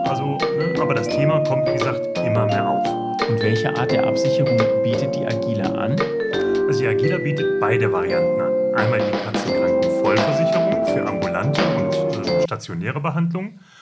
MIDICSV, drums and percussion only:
0, 0, Header, 1, 2, 480
1, 0, Start_track
1, 0, Key_signature, -1, "major"
1, 0, Tempo, 697674
1, 758, Time_signature, 4, 2, 24, 8
1, 8570, End_track
2, 0, Start_track
2, 0, Title_t, "Drums"
2, 41, Note_on_c, 9, 36, 82
2, 46, Note_on_c, 9, 42, 68
2, 110, Note_off_c, 9, 36, 0
2, 115, Note_off_c, 9, 42, 0
2, 273, Note_on_c, 9, 42, 67
2, 293, Note_on_c, 9, 37, 97
2, 342, Note_off_c, 9, 42, 0
2, 362, Note_off_c, 9, 37, 0
2, 519, Note_on_c, 9, 36, 89
2, 527, Note_on_c, 9, 42, 65
2, 588, Note_off_c, 9, 36, 0
2, 596, Note_off_c, 9, 42, 0
2, 666, Note_on_c, 9, 42, 38
2, 735, Note_off_c, 9, 42, 0
2, 761, Note_on_c, 9, 42, 59
2, 830, Note_off_c, 9, 42, 0
2, 999, Note_on_c, 9, 42, 52
2, 1068, Note_off_c, 9, 42, 0
2, 1155, Note_on_c, 9, 37, 32
2, 1224, Note_off_c, 9, 37, 0
2, 1237, Note_on_c, 9, 42, 81
2, 1248, Note_on_c, 9, 37, 96
2, 1306, Note_off_c, 9, 42, 0
2, 1317, Note_off_c, 9, 37, 0
2, 1482, Note_on_c, 9, 42, 65
2, 1551, Note_off_c, 9, 42, 0
2, 1618, Note_on_c, 9, 36, 89
2, 1686, Note_off_c, 9, 36, 0
2, 1729, Note_on_c, 9, 42, 72
2, 1798, Note_off_c, 9, 42, 0
2, 1962, Note_on_c, 9, 36, 75
2, 1969, Note_on_c, 9, 42, 66
2, 2031, Note_off_c, 9, 36, 0
2, 2038, Note_off_c, 9, 42, 0
2, 2192, Note_on_c, 9, 42, 65
2, 2211, Note_on_c, 9, 37, 114
2, 2261, Note_off_c, 9, 42, 0
2, 2280, Note_off_c, 9, 37, 0
2, 2446, Note_on_c, 9, 42, 63
2, 2515, Note_off_c, 9, 42, 0
2, 2585, Note_on_c, 9, 42, 44
2, 2654, Note_off_c, 9, 42, 0
2, 2678, Note_on_c, 9, 42, 57
2, 2681, Note_on_c, 9, 36, 87
2, 2747, Note_off_c, 9, 42, 0
2, 2750, Note_off_c, 9, 36, 0
2, 2922, Note_on_c, 9, 42, 49
2, 2990, Note_off_c, 9, 42, 0
2, 3074, Note_on_c, 9, 37, 29
2, 3142, Note_off_c, 9, 37, 0
2, 3154, Note_on_c, 9, 42, 76
2, 3165, Note_on_c, 9, 37, 108
2, 3223, Note_off_c, 9, 42, 0
2, 3234, Note_off_c, 9, 37, 0
2, 3396, Note_on_c, 9, 36, 97
2, 3398, Note_on_c, 9, 42, 61
2, 3409, Note_on_c, 9, 37, 31
2, 3465, Note_off_c, 9, 36, 0
2, 3467, Note_off_c, 9, 42, 0
2, 3477, Note_off_c, 9, 37, 0
2, 3648, Note_on_c, 9, 42, 67
2, 3717, Note_off_c, 9, 42, 0
2, 3880, Note_on_c, 9, 36, 79
2, 3887, Note_on_c, 9, 42, 66
2, 3949, Note_off_c, 9, 36, 0
2, 3956, Note_off_c, 9, 42, 0
2, 4111, Note_on_c, 9, 42, 71
2, 4131, Note_on_c, 9, 37, 107
2, 4180, Note_off_c, 9, 42, 0
2, 4200, Note_off_c, 9, 37, 0
2, 4356, Note_on_c, 9, 36, 92
2, 4362, Note_on_c, 9, 42, 68
2, 4425, Note_off_c, 9, 36, 0
2, 4431, Note_off_c, 9, 42, 0
2, 4505, Note_on_c, 9, 42, 46
2, 4574, Note_off_c, 9, 42, 0
2, 6041, Note_on_c, 9, 38, 55
2, 6110, Note_off_c, 9, 38, 0
2, 6189, Note_on_c, 9, 38, 52
2, 6258, Note_off_c, 9, 38, 0
2, 6282, Note_on_c, 9, 38, 78
2, 6351, Note_off_c, 9, 38, 0
2, 6428, Note_on_c, 9, 38, 88
2, 6497, Note_off_c, 9, 38, 0
2, 6500, Note_on_c, 9, 82, 76
2, 6518, Note_on_c, 9, 42, 58
2, 6519, Note_on_c, 9, 36, 100
2, 6569, Note_off_c, 9, 82, 0
2, 6587, Note_off_c, 9, 42, 0
2, 6588, Note_off_c, 9, 36, 0
2, 6654, Note_on_c, 9, 82, 42
2, 6723, Note_off_c, 9, 82, 0
2, 6760, Note_on_c, 9, 42, 60
2, 6828, Note_off_c, 9, 42, 0
2, 6908, Note_on_c, 9, 82, 48
2, 6914, Note_on_c, 9, 38, 33
2, 6976, Note_off_c, 9, 82, 0
2, 6983, Note_off_c, 9, 38, 0
2, 6994, Note_on_c, 9, 42, 87
2, 6997, Note_on_c, 9, 26, 62
2, 6997, Note_on_c, 9, 82, 68
2, 7006, Note_on_c, 9, 38, 110
2, 7013, Note_on_c, 9, 39, 96
2, 7063, Note_off_c, 9, 42, 0
2, 7066, Note_off_c, 9, 26, 0
2, 7066, Note_off_c, 9, 82, 0
2, 7075, Note_off_c, 9, 38, 0
2, 7082, Note_off_c, 9, 39, 0
2, 7144, Note_on_c, 9, 82, 46
2, 7213, Note_off_c, 9, 82, 0
2, 7241, Note_on_c, 9, 42, 70
2, 7252, Note_on_c, 9, 38, 36
2, 7310, Note_off_c, 9, 42, 0
2, 7320, Note_off_c, 9, 38, 0
2, 7374, Note_on_c, 9, 82, 44
2, 7377, Note_on_c, 9, 36, 95
2, 7443, Note_off_c, 9, 82, 0
2, 7445, Note_off_c, 9, 36, 0
2, 7464, Note_on_c, 9, 82, 62
2, 7487, Note_on_c, 9, 42, 71
2, 7532, Note_off_c, 9, 82, 0
2, 7555, Note_off_c, 9, 42, 0
2, 7613, Note_on_c, 9, 82, 45
2, 7682, Note_off_c, 9, 82, 0
2, 7721, Note_on_c, 9, 36, 86
2, 7727, Note_on_c, 9, 42, 78
2, 7790, Note_off_c, 9, 36, 0
2, 7796, Note_off_c, 9, 42, 0
2, 7863, Note_on_c, 9, 82, 44
2, 7932, Note_off_c, 9, 82, 0
2, 7949, Note_on_c, 9, 26, 71
2, 7949, Note_on_c, 9, 82, 73
2, 7951, Note_on_c, 9, 42, 85
2, 7971, Note_on_c, 9, 38, 127
2, 7979, Note_on_c, 9, 39, 100
2, 8018, Note_off_c, 9, 26, 0
2, 8018, Note_off_c, 9, 82, 0
2, 8020, Note_off_c, 9, 42, 0
2, 8040, Note_off_c, 9, 38, 0
2, 8048, Note_off_c, 9, 39, 0
2, 8106, Note_on_c, 9, 82, 48
2, 8175, Note_off_c, 9, 82, 0
2, 8192, Note_on_c, 9, 82, 46
2, 8204, Note_on_c, 9, 42, 76
2, 8260, Note_off_c, 9, 82, 0
2, 8273, Note_off_c, 9, 42, 0
2, 8323, Note_on_c, 9, 82, 39
2, 8346, Note_on_c, 9, 42, 50
2, 8392, Note_off_c, 9, 82, 0
2, 8415, Note_off_c, 9, 42, 0
2, 8419, Note_on_c, 9, 82, 68
2, 8443, Note_on_c, 9, 42, 71
2, 8444, Note_on_c, 9, 36, 104
2, 8487, Note_off_c, 9, 82, 0
2, 8512, Note_off_c, 9, 42, 0
2, 8513, Note_off_c, 9, 36, 0
2, 8570, End_track
0, 0, End_of_file